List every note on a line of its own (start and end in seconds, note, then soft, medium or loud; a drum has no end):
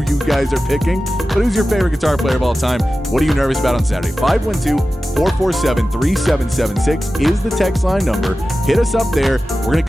0.00 0.33 A#1 medium
0.00 2.76 F3 medium
0.00 2.76 G3 medium
0.00 0.17 A#3 loud
0.00 0.17 G4 medium
0.00 0.80 G4 medium
0.00 0.17 A4 medium
0.00 0.17 F5 loud
0.07 kick medium
0.07 open hi-hat medium
0.07 djembe slap loud
0.20 0.79 A3 medium
0.20 0.79 A#3 medium
0.20 0.79 G4 medium
0.20 0.79 F5 loud
0.20 cross-stick loud
0.20 shaker medium
0.32 0.75 A1 medium
0.32 kick loud
0.32 clap loud
0.32 djembe tone medium
0.32 shaker medium
0.44 0.79 A#5 medium
0.44 djembe bass medium
0.44 shaker soft
0.56 mid tom medium
0.56 open hi-hat medium
0.56 djembe slap loud
0.70 mid tom medium
0.70 shaker medium
0.81 1.49 G1 loud
0.81 1.53 A3 medium
0.81 1.53 A#3 medium
0.81 1.53 G4 medium
0.81 2.78 G4 medium
0.81 1.53 F5 medium
0.81 1.20 A#5 loud
0.81 kick loud
0.81 shaker medium
0.95 shaker soft
1.06 open hi-hat medium
1.06 djembe slap medium
1.20 cross-stick loud
1.20 djembe bass medium
1.20 shaker medium
1.31 kick loud
1.31 cross-stick medium
1.31 clap loud
1.31 mid tom medium
1.31 high conga medium
1.31 shaker medium
1.44 shaker soft
1.56 1.99 A#1 medium
1.56 2.16 A#3 loud
1.56 2.16 G4 medium
1.56 2.16 A4 medium
1.56 2.16 F5 loud
1.56 open hi-hat medium
1.69 djembe tone loud
1.69 shaker medium
1.80 kick loud
1.80 cross-stick loud
1.80 high conga medium
1.80 shaker medium
1.94 shaker soft
2.05 2.73 D2 medium
2.05 kick medium
2.05 open hi-hat medium
2.05 high conga loud
2.05 low conga medium
2.19 2.77 A#3 medium
2.19 2.77 G4 medium
2.19 2.77 A4 medium
2.19 2.77 F5 loud
2.19 cross-stick loud
2.19 mid tom medium
2.19 shaker medium
2.30 kick loud
2.30 clap loud
2.30 high conga medium
2.30 shaker medium
2.44 djembe bass medium
2.44 shaker soft
2.55 open hi-hat medium
2.55 high conga medium
2.68 shaker medium
2.80 3.47 F1 loud
2.80 6.73 D3 medium
2.80 6.73 C4 medium
2.80 3.52 D4 medium
2.80 6.73 F4 medium
2.80 3.52 A4 medium
2.80 3.52 C5 medium
2.80 3.52 F5 medium
2.80 2.94 G5 medium
2.80 kick loud
2.80 shaker medium
2.93 shaker soft
3.05 open hi-hat medium
3.05 djembe slap medium
3.18 cross-stick loud
3.18 djembe bass medium
3.18 shaker medium
3.29 kick loud
3.29 cross-stick medium
3.29 clap medium
3.29 mid tom medium
3.29 shaker medium
3.43 shaker soft
3.54 4.30 A1 medium
3.54 4.14 D4 loud
3.54 4.14 A4 medium
3.54 4.14 C5 medium
3.54 4.14 F5 loud
3.54 3.69 A5 loud
3.54 open hi-hat medium
3.68 djembe tone loud
3.68 shaker medium
3.79 kick loud
3.79 shaker medium
3.91 high conga medium
3.91 shaker soft
4.03 kick medium
4.03 open hi-hat medium
4.03 djembe slap loud
4.17 4.76 D4 medium
4.17 4.76 A4 medium
4.17 4.76 C5 medium
4.17 4.76 F5 medium
4.17 cross-stick loud
4.17 shaker medium
4.28 4.71 G1 loud
4.28 kick loud
4.28 clap loud
4.28 djembe tone medium
4.28 shaker medium
4.42 djembe bass medium
4.42 shaker soft
4.54 mid tom medium
4.54 open hi-hat medium
4.54 djembe slap loud
4.66 4.79 G5 loud
4.66 mid tom medium
4.66 shaker medium
4.78 5.46 F1 loud
4.78 5.50 D4 medium
4.78 5.50 A4 medium
4.78 5.50 C5 medium
4.78 5.50 F5 medium
4.78 kick loud
4.78 shaker medium
4.92 shaker soft
5.03 open hi-hat medium
5.03 djembe slap medium
5.16 5.24 A5 medium
5.16 cross-stick medium
5.16 djembe bass medium
5.16 shaker medium
5.27 5.36 A5 medium
5.27 kick loud
5.27 cross-stick medium
5.27 clap medium
5.27 mid tom medium
5.27 high conga medium
5.27 shaker medium
5.41 shaker soft
5.52 5.96 A1 medium
5.52 6.12 D4 loud
5.52 6.12 A4 medium
5.52 6.12 C5 medium
5.52 6.12 F5 loud
5.52 5.67 C6 medium
5.52 open hi-hat medium
5.66 djembe tone loud
5.66 shaker medium
5.77 5.86 C6 medium
5.77 kick loud
5.77 cross-stick medium
5.77 high conga medium
5.77 shaker medium
5.91 5.98 C6 medium
5.91 shaker soft
6.02 6.53 C2 loud
6.02 kick medium
6.02 open hi-hat medium
6.02 high conga loud
6.02 low conga medium
6.16 6.74 D4 medium
6.16 6.74 A4 medium
6.16 6.74 C5 medium
6.16 6.74 F5 medium
6.16 cross-stick medium
6.16 mid tom medium
6.16 shaker medium
6.27 kick loud
6.27 clap loud
6.27 high conga medium
6.27 shaker medium
6.40 djembe bass medium
6.40 shaker soft
6.51 6.68 A1 medium
6.51 open hi-hat medium
6.51 high conga medium
6.51 low conga medium
6.66 shaker medium
6.76 7.44 G1 loud
6.76 9.87 F3 medium
6.76 9.87 G3 medium
6.76 7.48 A#3 medium
6.76 8.73 G4 medium
6.76 7.48 G4 medium
6.76 7.48 A4 medium
6.76 7.48 F5 medium
6.76 6.91 G5 medium
6.76 kick loud
6.76 shaker medium
6.90 shaker soft
7.01 open hi-hat medium
7.01 djembe slap medium
7.15 cross-stick medium
7.15 djembe bass medium
7.15 shaker medium
7.26 kick loud
7.26 cross-stick medium
7.26 clap loud
7.26 mid tom loud
7.26 shaker medium
7.39 shaker soft
7.51 8.27 A#1 medium
7.51 8.11 A#3 loud
7.51 8.11 G4 medium
7.51 8.11 A4 medium
7.51 8.11 F5 loud
7.51 7.66 A#5 medium
7.51 open hi-hat medium
7.64 djembe tone medium
7.64 shaker medium
7.75 kick loud
7.75 shaker medium
7.89 high conga medium
7.89 shaker soft
8.00 kick medium
8.00 open hi-hat medium
8.00 djembe slap loud
8.14 8.72 A3 medium
8.14 8.72 A#3 medium
8.14 8.72 G4 medium
8.14 8.72 F5 loud
8.14 cross-stick medium
8.14 shaker medium
8.25 8.68 A1 loud
8.25 kick loud
8.25 clap loud
8.25 djembe tone medium
8.25 shaker medium
8.38 8.73 A#5 loud
8.38 djembe bass medium
8.38 shaker soft
8.50 mid tom loud
8.50 open hi-hat medium
8.50 djembe slap loud
8.63 mid tom medium
8.63 shaker medium
8.74 9.42 G1 loud
8.74 9.47 A3 medium
8.74 9.47 A#3 medium
8.74 9.87 F4 medium
8.74 9.47 G4 medium
8.74 9.47 F5 medium
8.74 9.13 A#5 medium
8.74 kick loud
8.74 shaker medium
8.88 shaker soft
9.00 open hi-hat medium
9.00 djembe slap medium
9.13 cross-stick medium
9.13 djembe bass medium
9.13 shaker medium
9.24 kick loud
9.24 cross-stick medium
9.24 clap loud
9.24 mid tom loud
9.24 high conga medium
9.24 shaker medium
9.38 shaker soft
9.49 9.87 A#1 medium
9.49 9.87 A#3 loud
9.49 9.87 G4 medium
9.49 9.87 A4 medium
9.49 9.87 F5 loud
9.49 open hi-hat medium
9.63 djembe tone medium
9.63 shaker medium
9.74 kick loud
9.74 cross-stick medium
9.74 high conga medium
9.74 shaker medium